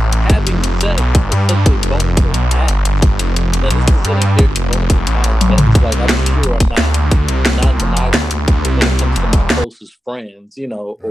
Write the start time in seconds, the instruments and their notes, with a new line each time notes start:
Already playing: detuned saw bass A1
0.13 closed hi-hat
0.30 detuned saw bass G1, kick, closed hi-hat
0.47 detuned saw bass F1, closed hi-hat
0.64 closed hi-hat
0.81 closed hi-hat
0.98 detuned saw bass B1, closed hi-hat
1.15 kick, closed hi-hat
1.32 detuned saw bass G2, closed hi-hat
1.49 closed hi-hat
1.66 detuned saw bass G1, kick, closed hi-hat
1.83 detuned saw bass F1, closed hi-hat
2.00 closed hi-hat
2.17 kick, closed hi-hat
2.34 detuned saw bass B1, closed hi-hat
2.51 closed hi-hat
2.68 detuned saw bass G1, closed hi-hat
2.85 detuned saw bass G1, closed hi-hat
3.02 detuned saw bass G1, kick, closed hi-hat
3.19 detuned saw bass F1, closed hi-hat
3.36 closed hi-hat
3.53 closed hi-hat
3.70 detuned saw bass B1, closed hi-hat
3.88 kick, closed hi-hat
4.04 detuned saw bass G2, closed hi-hat
4.22 closed hi-hat
4.39 detuned saw bass G1, kick, closed hi-hat
4.56 detuned saw bass F1, closed hi-hat
4.73 closed hi-hat
4.90 kick, closed hi-hat
5.07 detuned saw bass A1, closed hi-hat
5.24 closed hi-hat
5.41 closed hi-hat, high tom
5.50 high tom
5.58 closed hi-hat, mid tom
5.67 mid tom
5.75 detuned saw bass D2, kick, closed hi-hat
5.92 detuned saw bass C2, closed hi-hat
6.09 snare, closed hi-hat
6.26 closed hi-hat
6.43 detuned saw bass F1, closed hi-hat
6.60 kick, closed hi-hat
6.77 detuned saw bass D2, snare, closed hi-hat
6.94 closed hi-hat
7.11 detuned saw bass D2, kick, closed hi-hat
7.28 detuned saw bass C2, closed hi-hat
7.46 snare, closed hi-hat
7.63 kick, closed hi-hat
7.80 detuned saw bass F1, closed hi-hat
7.97 closed hi-hat
8.14 detuned saw bass D2, snare, closed hi-hat
8.31 detuned saw bass D2, closed hi-hat
8.48 detuned saw bass D2, kick, closed hi-hat
8.65 detuned saw bass C2, closed hi-hat
8.82 snare, closed hi-hat
8.99 closed hi-hat
9.16 detuned saw bass F1, closed hi-hat
9.33 kick, closed hi-hat
9.50 detuned saw bass D2, snare, closed hi-hat